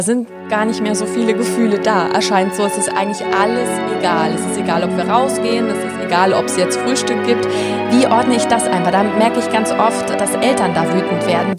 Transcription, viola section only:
0.27 2.96 C#4 soft
0.27 2.96 F#4 soft
3.20 4.62 A3 soft
3.20 3.54 F#4 soft
3.58 3.94 E4 soft
3.95 4.30 D#4 soft
4.31 4.66 C#4 soft
4.67 5.03 C#4 soft
5.03 5.39 B3 soft
5.38 6.10 A3 soft
5.38 5.73 C#4 soft
5.74 6.09 F#4 soft
6.11 6.46 B3 soft
6.11 7.51 F#4 soft
6.47 6.82 C#4 soft
6.83 8.26 B3 soft
7.54 8.97 D#4 soft
8.25 8.61 C#4 soft
8.61 8.96 B3 soft
8.97 11.53 B3 soft
8.97 9.68 E4 soft
9.69 10.40 D4 soft
10.39 10.74 G4 medium
10.75 11.10 E4 soft
11.09 11.53 D4 soft

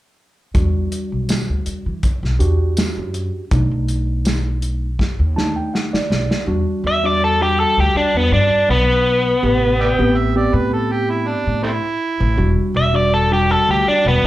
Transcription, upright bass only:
0.55 0.86 E2 medium
1.12 1.43 B1 medium
1.49 1.64 D2 medium
1.66 muted upright bass stroke soft
1.86 2.17 E3 medium
2.23 2.38 B1 medium
2.40 2.88 E2 medium
2.97 3.28 F#2 medium
3.51 3.68 B1 medium
3.71 4.97 B1 medium
5.19 5.50 D#2 medium
5.93 muted upright bass stroke soft
6.10 6.27 B1 medium
6.47 6.63 E2 medium
6.84 7.63 E2 medium
7.77 7.92 D2 medium
7.95 muted upright bass stroke soft
8.14 8.29 E2 medium
8.32 8.48 G2 medium
8.69 9.31 B1 medium
9.43 9.91 A1 medium
9.99 10.45 A1 medium
10.53 11.32 A2 medium
11.47 11.78 A2 medium
12.20 12.35 A1 medium
12.38 12.54 E1 medium
12.74 13.54 E1 medium
13.68 13.82 D2 medium
13.85 muted upright bass stroke soft
14.05 14.19 E1 medium
14.23 14.27 G1 medium

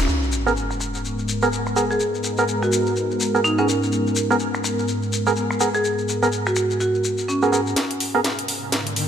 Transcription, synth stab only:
0.47 0.52 B3 medium
0.47 0.52 G#4 medium
0.47 0.52 A#4 loud
1.43 1.48 B3 medium
1.43 1.48 G#4 medium
1.43 1.48 A#4 loud
1.76 1.85 B3 medium
1.76 1.85 G#4 medium
1.76 1.85 A#4 medium
2.39 2.44 B3 medium
2.39 2.44 G#4 medium
2.39 2.44 A#4 loud
3.35 3.40 B3 medium
3.35 3.40 G#4 medium
3.35 3.40 A#4 medium
3.58 3.68 B3 medium
3.58 3.68 G#4 medium
3.58 3.68 A#4 medium
4.30 4.36 B3 loud
4.30 4.36 G#4 medium
4.30 4.36 A#4 loud
5.27 5.32 B3 medium
5.27 5.32 G#4 medium
5.27 5.32 A#4 loud
5.60 5.69 B3 medium
5.60 5.69 G#4 medium
5.60 5.69 A#4 medium
6.23 6.28 B3 medium
6.23 6.28 G#4 medium
6.23 6.28 A#4 loud
7.43 7.51 B3 medium
7.43 7.51 G#4 medium
7.43 7.51 A#4 medium
7.52 7.61 B3 medium
7.52 7.61 G#4 medium
7.52 7.61 A#4 loud
8.15 8.20 B3 loud
8.15 8.20 G#4 medium
8.15 8.20 A#4 loud

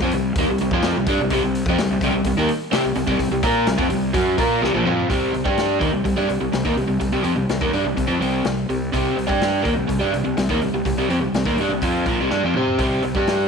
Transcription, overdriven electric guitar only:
0.02 0.13 F3 loud
0.02 0.13 C4 loud
0.14 0.33 C3 medium
0.14 0.33 G3 medium
0.39 0.49 D#3 medium
0.39 0.49 A#3 medium
0.50 0.60 C3 medium
0.50 0.61 G3 medium
0.62 0.73 C3 medium
0.62 0.73 G3 medium
0.73 0.96 F3 medium
0.73 0.96 C4 loud
0.73 0.96 F4 loud
0.97 1.08 C3 medium
0.97 1.07 G3 medium
1.08 1.19 G3 medium
1.08 1.19 D4 medium
1.21 1.30 C3 medium
1.21 1.32 G3 medium
1.31 1.42 C3 loud
1.31 1.43 G3 loud
1.44 1.62 C3 medium
1.44 1.63 G3 medium
1.69 1.79 F3 medium
1.69 1.79 C4 loud
1.80 1.90 C3 medium
1.80 1.91 G3 medium
1.92 2.02 C3 medium
1.92 2.03 G3 medium
2.03 2.14 C3 medium
2.03 2.14 G3 medium
2.15 2.25 C3 medium
2.15 2.26 G3 medium
2.26 2.37 C3 medium
2.26 2.38 G3 medium
2.37 2.49 D#3 medium
2.37 2.49 A#3 medium
2.72 2.84 C4 loud
2.72 2.84 G4 loud
2.85 2.95 C3 medium
2.85 2.96 G3 medium
2.96 3.06 C3 medium
2.96 3.07 G3 medium
3.07 3.18 C3 medium
3.07 3.18 G3 loud
3.19 3.31 C3 medium
3.19 3.31 G3 medium
3.32 3.44 C3 medium
3.32 3.43 G3 medium
3.43 3.67 A#3 medium
3.43 3.67 F4 medium
3.43 3.67 A#4 medium
3.67 3.77 C3 medium
3.67 3.78 G3 medium
3.78 3.89 F3 medium
3.78 3.90 C4 loud
3.89 4.09 C3 medium
3.89 4.10 G3 medium
4.14 4.38 F#3 medium
4.14 4.38 C#4 medium
4.14 4.38 F#4 loud
4.38 4.62 A#3 medium
4.38 4.62 F4 medium
4.38 4.62 A#4 loud
4.62 4.73 C3 medium
4.62 4.74 G3 medium
4.74 4.85 A#2 medium
4.74 4.85 F3 medium
4.86 5.09 F3 medium
4.86 5.09 C4 medium
4.86 5.10 F4 medium
5.09 5.33 C3 medium
5.09 5.33 G3 medium
5.09 5.34 C4 medium
5.34 5.46 C3 medium
5.34 5.44 G3 medium
5.45 5.80 G3 medium
5.45 5.81 D4 medium
5.45 5.81 G4 medium
5.80 5.92 D#3 medium
5.80 5.93 A#3 medium
5.93 6.04 C3 medium
5.93 6.04 G3 medium
6.05 6.17 C3 medium
6.05 6.16 G3 medium
6.17 6.28 G3 medium
6.17 6.29 D4 medium
6.28 6.40 C3 medium
6.28 6.40 G3 medium
6.41 6.51 C3 medium
6.41 6.52 G3 medium
6.53 6.65 C3 medium
6.53 6.66 G3 medium
6.65 6.76 D#3 medium
6.65 6.77 A#3 loud
6.77 6.86 C3 medium
6.77 6.87 G3 medium
6.88 6.99 C3 medium
6.88 6.99 G3 medium
7.00 7.11 C3 medium
7.00 7.12 G3 medium
7.12 7.22 C3 medium
7.12 7.24 G3 medium
7.22 7.35 F3 medium
7.22 7.36 C4 medium
7.36 7.49 C3 medium
7.36 7.49 G3 medium
7.50 7.61 C3 medium
7.50 7.62 G3 medium
7.61 7.73 D#3 medium
7.61 7.73 A#3 medium
7.73 7.84 G3 medium
7.73 7.85 D4 medium
7.85 7.96 C3 medium
7.85 7.96 G3 medium
7.97 8.07 C3 medium
7.97 8.07 G3 medium
8.07 8.19 F3 medium
8.07 8.19 C4 medium
8.19 8.44 C3 medium
8.19 8.44 G3 medium
8.19 8.44 C4 medium
8.45 8.65 C3 medium
8.45 8.65 G3 medium
8.70 8.89 C3 medium
8.70 8.89 G3 medium
8.93 9.16 C3 medium
8.93 9.16 G3 medium
8.93 9.17 C4 loud
9.17 9.30 C3 medium
9.17 9.26 G3 medium
9.27 9.63 G3 medium
9.27 9.64 D4 medium
9.27 9.65 G4 medium
9.63 9.75 D#3 medium
9.63 9.76 A#3 medium
9.76 9.87 C3 medium
9.76 9.87 G3 medium
9.88 10.01 C3 medium
9.88 9.99 G3 medium
10.00 10.11 G3 medium
10.00 10.13 D4 medium
10.12 10.23 C3 medium
10.12 10.24 G3 medium
10.24 10.36 C3 medium
10.24 10.36 G3 medium
10.37 10.49 C3 medium
10.37 10.50 G3 medium
10.49 10.61 D#3 medium
10.49 10.61 A#3 medium
10.62 10.73 C3 soft
10.62 10.73 G3 medium
10.74 10.84 C3 medium
10.74 10.85 G3 medium
10.85 10.97 C3 medium
10.85 10.97 G3 medium
10.98 11.08 C3 medium
10.98 11.10 G3 medium
11.09 11.20 F3 medium
11.09 11.21 C4 medium
11.20 11.34 C3 medium
11.20 11.34 G3 medium
11.35 11.46 C3 medium
11.35 11.46 G3 medium
11.46 11.58 D#3 medium
11.46 11.58 A#3 medium
11.60 11.70 G3 medium
11.60 11.71 D4 loud
11.71 11.82 C3 medium
11.71 11.82 G3 medium
11.82 12.06 F3 medium
11.82 12.06 C4 medium
11.82 12.07 F4 medium
12.06 12.18 A#2 medium
12.06 12.19 F3 medium
12.20 12.31 C3 medium
12.20 12.29 G3 medium
12.30 12.42 G3 medium
12.30 12.42 D4 medium
12.43 12.55 F3 medium
12.43 12.54 C4 medium
12.56 12.79 C4 medium
12.56 12.79 G4 medium
12.56 12.80 C5 medium
12.78 13.02 C3 medium
12.78 13.03 G3 medium
12.78 13.03 C4 loud
13.04 13.16 C3 medium
13.04 13.15 G3 medium
13.16 13.47 G3 medium
13.16 13.47 D4 medium
13.16 13.47 G4 medium

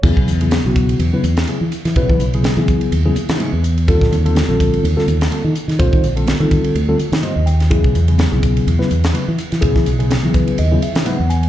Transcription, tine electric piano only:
0.03 0.31 C#3 medium
0.03 0.31 F#3 medium
0.03 0.31 B3 medium
0.03 0.31 E4 medium
0.03 0.31 G#4 medium
0.41 0.59 C#3 medium
0.41 0.59 F#3 medium
0.41 0.59 B3 medium
0.41 0.59 E4 medium
0.41 0.59 G#4 medium
0.66 1.01 C#3 medium
0.66 1.01 F#3 medium
0.66 1.01 B3 medium
0.66 1.01 E4 medium
0.66 1.01 F#4 medium
1.13 1.21 C#3 medium
1.13 1.21 F#3 medium
1.13 1.21 B3 medium
1.13 1.21 E4 medium
1.13 1.22 B4 medium
1.48 1.58 C#3 medium
1.48 1.58 F#3 medium
1.48 1.58 B3 medium
1.48 1.58 E4 medium
1.48 1.58 G#4 medium
1.63 1.67 E4 soft
1.63 1.67 G#4 soft
1.87 1.91 E4 soft
1.87 1.91 B4 soft
1.97 2.24 C#3 medium
1.97 2.24 F#3 medium
1.97 2.24 B3 medium
1.97 2.24 E4 medium
1.97 2.24 B4 loud
2.34 2.51 C#3 medium
2.34 2.51 F#3 medium
2.34 2.51 B3 medium
2.34 2.51 E4 medium
2.34 2.51 G#4 medium
2.58 2.93 C#3 medium
2.58 2.93 F#3 medium
2.58 2.93 B3 medium
2.58 2.93 E4 medium
2.58 2.93 G#4 medium
3.06 3.13 C#3 loud
3.06 3.13 F#3 medium
3.06 3.14 B3 medium
3.06 3.13 E4 medium
3.06 3.13 G#4 loud
3.40 3.50 C#3 medium
3.40 3.50 F#3 medium
3.40 3.50 B3 medium
3.40 3.50 E4 medium
3.40 3.50 G#4 medium
3.53 3.58 E4 soft
3.53 3.59 G#4 soft
3.77 3.82 E4 soft
3.77 3.82 B4 soft
3.88 4.16 D3 medium
3.88 4.16 G3 medium
3.88 4.16 C4 medium
3.88 4.16 F4 medium
3.88 4.16 A4 loud
4.26 4.43 D3 medium
4.26 4.43 G3 medium
4.26 4.43 C4 medium
4.26 4.43 F4 medium
4.26 4.43 A4 medium
4.49 4.84 D3 medium
4.49 4.84 G3 medium
4.49 4.84 C4 medium
4.49 4.84 F4 medium
4.49 4.84 A4 medium
4.96 5.05 D3 medium
4.96 5.05 G3 medium
4.96 5.05 C4 medium
4.96 5.05 F4 medium
4.96 5.05 A4 loud
5.08 5.14 F4 soft
5.08 5.14 A4 soft
5.31 5.42 D3 medium
5.31 5.41 G3 medium
5.31 5.42 C4 medium
5.31 5.41 F4 medium
5.31 5.42 A4 medium
5.45 5.50 F4 soft
5.45 5.50 A4 soft
5.68 5.74 F4 soft
5.68 5.74 A4 soft
5.79 6.07 D3 loud
5.79 6.07 G3 medium
5.79 6.07 C4 medium
5.79 6.07 F4 medium
5.79 6.07 C5 loud
6.16 6.34 D3 medium
6.16 6.34 G3 medium
6.16 6.34 C4 medium
6.16 6.34 F4 medium
6.16 6.34 A4 medium
6.40 6.75 D3 medium
6.40 6.76 G3 medium
6.40 6.76 C4 medium
6.40 6.76 F4 medium
6.40 6.76 A4 medium
6.89 6.97 D3 medium
6.89 6.97 G3 medium
6.89 6.97 C4 medium
6.89 6.97 F4 medium
6.89 6.97 A4 loud
6.99 7.06 F4 soft
6.99 7.05 A#4 soft
7.23 7.33 D3 medium
7.23 7.33 G3 medium
7.23 7.33 C4 medium
7.23 7.33 F4 medium
7.23 7.33 C5 medium
7.23 7.45 D#5 medium
7.36 7.41 F4 soft
7.36 7.41 A#4 soft
7.46 7.69 G5 medium
7.61 7.66 F4 soft
7.61 7.66 C5 soft
7.70 7.98 C#3 medium
7.70 7.98 F#3 medium
7.70 7.98 B3 medium
7.70 7.98 E4 medium
7.70 7.98 G#4 loud
8.08 8.26 C#3 medium
8.08 8.26 F#3 medium
8.08 8.26 B3 medium
8.08 8.26 E4 medium
8.08 8.26 G#4 medium
8.32 8.67 C#3 medium
8.32 8.67 F#3 medium
8.32 8.67 B3 medium
8.32 8.67 E4 medium
8.32 8.67 G#4 medium
8.79 8.88 C#3 medium
8.79 8.88 F#3 medium
8.79 8.88 B3 medium
8.79 8.88 E4 medium
8.79 8.88 B4 loud
9.14 9.24 C#3 medium
9.14 9.24 F#3 medium
9.14 9.24 B3 medium
9.14 9.24 E4 medium
9.14 9.24 B4 medium
9.28 9.33 E4 soft
9.28 9.33 F#4 soft
9.51 9.56 E4 soft
9.51 9.56 B4 soft
9.61 9.89 C#3 loud
9.61 9.89 F#3 medium
9.61 9.90 B3 medium
9.61 9.90 E4 medium
9.61 9.90 G#4 loud
9.99 10.17 C#3 medium
9.99 10.17 F#3 medium
9.99 10.17 B3 medium
9.99 10.17 E4 medium
9.99 10.17 G#4 medium
10.23 10.58 C#3 medium
10.23 10.58 F#3 medium
10.23 10.58 B3 medium
10.23 10.59 E4 medium
10.23 10.58 G#4 medium
10.34 10.57 B4 medium
10.59 10.81 D#5 medium
10.72 10.80 C#3 medium
10.72 10.80 F#3 medium
10.72 10.80 B3 medium
10.72 10.80 E4 medium
10.72 10.80 G#4 medium
10.82 10.89 E4 soft
10.82 10.89 G#4 soft
10.82 11.05 E5 medium
11.06 11.16 C#3 medium
11.06 11.17 F#3 medium
11.06 11.17 B3 medium
11.06 11.16 E4 medium
11.06 11.17 B4 medium
11.06 11.28 F#5 medium
11.19 11.24 E4 soft
11.19 11.25 G#4 soft
11.30 11.48 G#5 medium
11.44 11.48 E4 soft
11.44 11.48 B4 soft

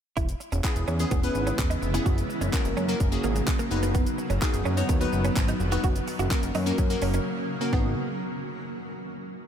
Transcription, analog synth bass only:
0.17 0.34 E1 loud
0.52 0.61 E1 medium
0.76 0.85 E1 medium
0.88 1.05 E2 loud
1.11 1.29 E1 loud
1.35 1.52 G#1 medium
1.59 1.76 E1 medium
1.82 2.00 F1 medium
2.06 2.23 F#1 loud
2.41 2.50 F#1 loud
2.65 2.74 F#1 loud
2.77 2.94 F#2 medium
3.01 3.18 F#1 medium
3.24 3.42 G#1 loud
3.71 4.06 F#1 medium
4.30 4.39 F#1 loud
4.54 4.62 F#1 medium
4.66 4.83 F#2 loud
4.89 5.07 D#2 loud
5.13 5.30 F#1 medium
5.37 5.54 G#1 loud
5.60 5.78 F1 medium
5.84 6.01 F#1 loud
6.19 6.28 F#1 loud
6.43 6.52 F#1 loud
6.55 6.72 F#2 loud
6.78 6.96 F#2 loud
7.02 7.19 F#1 medium
7.73 7.95 G#1 loud

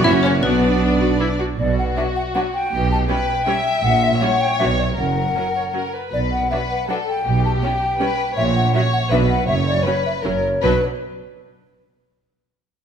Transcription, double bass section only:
0.05 0.43 F#1 medium
0.43 1.40 B1 medium
1.59 1.91 B1 medium
2.72 3.03 B1 medium
3.84 4.15 A#1 medium
4.59 4.91 B1 medium
4.97 5.29 F#1 soft
6.12 6.44 B1 soft
7.26 7.57 B1 medium
8.38 8.68 A#1 medium
9.11 9.42 B1 medium
9.48 9.80 F#1 medium
10.24 10.56 F#1 soft
10.63 10.84 B1 medium

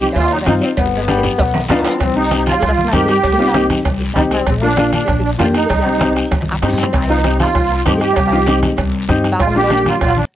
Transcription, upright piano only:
0.46 0.68 C4 medium
0.46 0.68 D#4 medium
0.46 0.68 F4 medium
1.08 1.29 B3 medium
1.08 1.29 D4 medium
1.08 1.30 G4 medium
1.70 1.91 B3 medium
1.70 1.91 D4 medium
1.70 1.91 F4 loud
2.16 2.21 C4 medium
2.16 2.21 D#4 medium
2.16 2.21 G4 medium
2.31 2.53 C4 medium
2.31 2.53 D#4 medium
2.31 2.53 G4 medium
2.92 3.09 C4 medium
2.92 3.09 D#4 medium
2.92 3.09 A#4 medium
3.39 3.44 C4 medium
3.39 3.44 D#4 medium
3.39 3.44 F4 medium
3.54 3.76 C4 medium
3.54 3.76 D#4 medium
3.54 3.76 G4 medium
4.15 4.32 C4 medium
4.15 4.32 D#4 medium
4.15 4.32 G4 medium
4.61 4.67 A#3 medium
4.61 4.67 D4 medium
4.61 4.68 F4 medium
4.77 4.99 A#3 medium
4.77 4.99 D4 medium
4.77 4.99 F4 medium
5.39 5.55 A#3 medium
5.39 5.55 D4 medium
5.39 5.56 G4 medium
5.85 5.90 C4 medium
5.85 5.91 D#4 medium
5.85 5.91 G4 medium
6.00 6.22 C4 medium
6.00 6.22 D#4 medium
6.00 6.22 G4 medium
6.62 6.78 C4 medium
6.62 6.79 D#4 medium
6.62 6.79 G4 medium
7.09 7.14 C4 medium
7.09 7.14 D#4 medium
7.09 7.14 F4 medium
7.24 7.46 C4 medium
7.24 7.46 D#4 medium
7.24 7.46 G4 medium
7.85 8.02 C4 medium
7.85 8.02 D#4 medium
7.85 8.02 G4 medium
8.31 8.37 C4 medium
8.31 8.37 D#4 medium
8.31 8.37 F4 medium
8.46 8.68 C4 medium
8.46 8.69 D#4 medium
8.46 8.69 G4 medium
9.09 9.25 C4 medium
9.09 9.25 D#4 medium
9.09 9.25 G4 loud
9.55 9.60 A#3 medium
9.55 9.60 D4 medium
9.55 9.61 F4 medium
9.70 9.92 A#3 medium
9.70 9.92 D4 medium
9.70 9.92 G4 medium

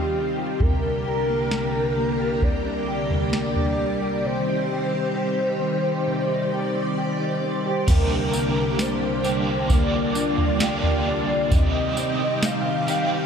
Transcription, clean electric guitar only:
0.00 0.59 C3 medium
0.00 0.14 C4 medium
0.00 0.70 D#4 medium
0.00 0.38 G4 medium
0.15 0.70 C4 soft
0.38 1.05 G4 medium
0.61 2.41 C3 medium
0.83 1.73 D4 medium
1.06 1.51 G4 soft
1.29 1.96 A#3 medium
1.51 2.19 G4 medium
1.74 2.64 D4 medium
1.97 3.10 A#3 medium
2.19 2.88 G4 medium
2.42 4.24 C3 medium
2.65 3.55 D4 medium
2.88 3.33 G4 medium
3.11 3.78 A#3 medium
3.34 4.01 G4 medium
3.56 4.33 D4 soft
3.79 4.33 A#3 soft
4.02 4.70 G4 medium
4.25 6.05 C3 medium
4.47 5.37 D#4 medium
4.70 5.15 G4 soft
4.93 5.60 C4 soft
5.16 5.83 G4 medium
5.38 6.28 D#4 soft
5.61 6.74 C4 medium
5.84 6.52 G4 medium
6.06 7.88 C3 medium
6.29 7.19 D#4 medium
6.52 6.97 G4 medium
6.75 7.42 C4 medium
6.98 7.65 G4 medium
7.21 7.97 D#4 soft
7.43 7.97 C4 soft
7.66 9.24 G4 medium
7.89 11.51 C3 medium
8.34 9.69 A#3 medium
8.79 10.14 D4 medium
9.25 10.61 G4 medium
9.70 11.61 A#3 medium
10.16 11.05 D4 medium
10.61 12.88 G4 medium
11.06 11.61 D4 medium
11.52 13.25 C3 medium
11.97 13.25 C4 medium
12.43 13.25 D#4 medium
12.88 13.25 G4 medium

